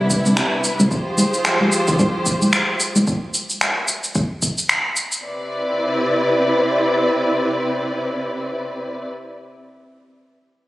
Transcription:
Already playing: C2 C3 G3 B3 D4 E4
0.10 kick, shaker
0.25 C2, high conga, shaker
0.37 finger snap, shaker
0.64 shaker
0.80 C2, high conga, shaker
0.91 F3 F4 G4 G#4 C5, kick, shaker
1.18 high conga, shaker
1.34 shaker
1.45 finger snap, shaker
1.61 high conga
1.72 shaker
1.88 kick, low conga, shaker
1.99 kick, high conga, shaker
2.26 kick, shaker
2.42 high conga, shaker
2.53 finger snap, shaker
2.80 shaker
2.96 high conga, shaker
3.07 kick, shaker
3.34 shaker
3.50 shaker
3.61 finger snap, shaker
3.88 shaker
4.04 shaker
4.15 kick, shaker
4.42 kick, shaker
4.58 shaker
4.69 finger snap, shaker
4.96 shaker
5.12 shaker
5.23 C3 C4 E4 B4 D5

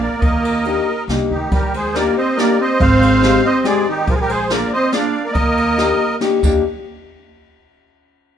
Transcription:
Already playing: A#3
0.00 A#4 D5
0.17 A#3 D#5
0.22 D#2 A#4, kick, ride
0.45 ride
0.65 A#3 D4 D#4 G4, ride
1.08 C2 A#3 D4 D#4 G4, snare, ride
1.28 D2 D#3 D#4 G4
1.50 D#2 G3 G4 A#4, kick, ride
1.74 G#3 G#4 C5, ride
1.94 A#3 D4 D#4 G4 A#4 D5, snare, ride
2.17 C4 C5 D#5
2.36 A#3 D4 D#4 G4 A#4 D5, snare, ride
2.60 C4 C5 D#5
2.80 G#1 C4 C5 F5, kick, ride
3.02 ride
3.22 G#3 C4 D#4 G4, snare, ride
3.45 C4 C5 D#5
3.64 G#3 C4 D#4 G4 G#4 D5, snare, ride
3.68 G#3
3.88 D#3 D#4 G4
4.07 A#1 F3 F4 A#4, kick, ride
4.13 F3 G#4
4.19 G3 G4 A#4
4.29 G#3 G#4 C5, ride
4.50 A#3 D4 F4 G#4 A#4 D5, snare, ride
4.72 C4 C5 D#5
4.92 A#3 D4 F4 G#4 D5 F5, snare, ride
4.96 D4
5.24 A#4 D5
5.30 A#3 A#4 D#5
5.34 D#2 A#3, kick, ride
5.58 ride
5.78 A#3 D4 D#4 G4, snare, ride
6.21 A#3 D4 D#4 G4, snare, ride
6.43 D#2 A#3 D4 D#4 G4, kick, crash

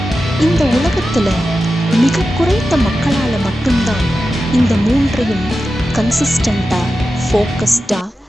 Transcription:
Already playing: G2 D3 G3 F#5
0.09 B0 B1 F#2 B2 E5, kick, crash
0.39 A1 A2 E3 D5, crash
0.43 A2
0.54 B0 B1 F#2 B2, kick
0.59 B2
0.70 D5, snare, crash
0.85 D1 D2 A2 D3, kick
1.00 E5, crash
1.31 A1 A2 E3 A3, kick, crash
1.61 crash
1.89 B4, snare, crash
2.20 B0 B1 F#2 B2 F#5, kick, crash
2.49 D5, kick, crash
2.79 D1 D2 A2, kick, crash
2.95 E1 E2 B2
3.09 D1 D2 A2 D3, snare, crash
3.38 A4, crash
3.69 F#1 F#2 C#3 F#3 B4, kick, crash
3.99 E1 E2 B2, kick, crash
4.13 D1 D2 A2
4.29 E1 E2 B2 E3, snare
4.59 B0 B1 F#2 B2, mid tom
4.75 floor tom
4.88 B0 B1 F#2, kick, crash
5.03 D1 D2 A2 D3, snare
5.21 F#4
5.49 A4, snare, crash
5.67 B4
5.79 E1 E2 B2 E3, kick
5.95 D5
6.10 E5, crash
6.26 F#5
6.39 B0 B1 F#2 B2 F#5, kick
6.70 snare, crash
6.99 E1 E2 B2 E3, kick
7.28 B0 B1 F#2, kick, crash
7.43 E1 E2 B2, snare
7.89 snare, crash

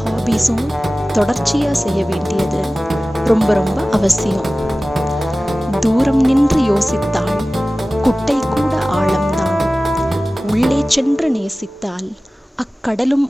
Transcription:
Already playing: G1 D3
0.06 B2 F3 A#3 D4, pandeiro
0.18 pandeiro
0.31 E1 E3 B3 D4 G4, pandeiro
0.46 B3 D4 G4, pandeiro
0.58 pandeiro
0.69 D3, pandeiro
0.84 G1 B2, pandeiro
0.97 B3 D4 G4, pandeiro
1.09 D3, pandeiro
1.21 pandeiro
1.36 A1 A2 C#3 G3 C#4 E4, pandeiro
1.49 pandeiro
1.61 A2 G3 C#4 E4, pandeiro
1.73 A#2, pandeiro
1.87 E2 E3, pandeiro
2.02 pandeiro
2.12 D3 G3 C#4 E4, pandeiro
2.25 A3 C4 F4, pandeiro
2.38 D2 D3, pandeiro
2.53 pandeiro
2.64 pandeiro
2.75 E3 A3 C4, pandeiro
2.90 D2 A2, pandeiro
3.03 pandeiro
3.14 E3 A3 C4 F4, pandeiro
3.27 pandeiro
3.40 D2 D3 A3 C4 F4, pandeiro
3.55 pandeiro
3.65 G2, pandeiro
3.78 A2 A3 C4 F4, pandeiro
3.93 A1 A2, pandeiro
4.07 pandeiro
4.11 D3
4.18 C3 A3 C4 F4, pandeiro
4.31 pandeiro
4.44 D2 D3, pandeiro
4.57 A3 C4 F4, pandeiro
4.69 pandeiro
4.82 D3, pandeiro
4.95 D2 A2 A3 C4 F4, pandeiro
5.09 A3 C4 F4, pandeiro
5.21 E3, pandeiro
5.33 F3, pandeiro
5.47 D2 D3 A3 C4 F4, pandeiro
5.61 pandeiro
5.72 G3 A3 C4 F4, pandeiro
5.85 A3, pandeiro
5.99 C2 A2, pandeiro
6.13 pandeiro
6.24 D2 A3 C4 F4, pandeiro
6.37 pandeiro
6.51 D2 D3 A3 C4 F4, pandeiro
6.64 pandeiro
6.76 pandeiro
6.87 D2 A3 C4 D4 F4, pandeiro
7.02 A1 A2, pandeiro
7.15 A3 C4 F4, pandeiro
7.27 D4, pandeiro
7.39 D2, pandeiro
7.53 A1 D3 A3 C4 F4, pandeiro
7.67 pandeiro
7.78 G3, pandeiro
7.90 D2 A3 C4 F4, pandeiro
8.05 A1 A2, pandeiro
8.18 A3 C4 F4, pandeiro
8.30 C4, pandeiro
8.42 D2 F3 A#3 D4, pandeiro
8.57 G1 G2, pandeiro
8.70 pandeiro
8.81 pandeiro
8.93 G1 F3 A#3 D4, pandeiro
9.08 D2 D3, pandeiro
9.22 pandeiro
9.33 F3 A#3 D4 E4, pandeiro
9.45 G2, pandeiro
9.60 C2 C3 G3 A#3 E4, pandeiro
9.73 pandeiro
9.85 pandeiro
9.97 C2 G3 A#3 E4, pandeiro
10.11 G2, pandeiro
10.26 pandeiro
10.37 G3 A#3 E4, pandeiro
10.49 A1, pandeiro
10.62 D2 D3 A3 C4 D4 F4, pandeiro

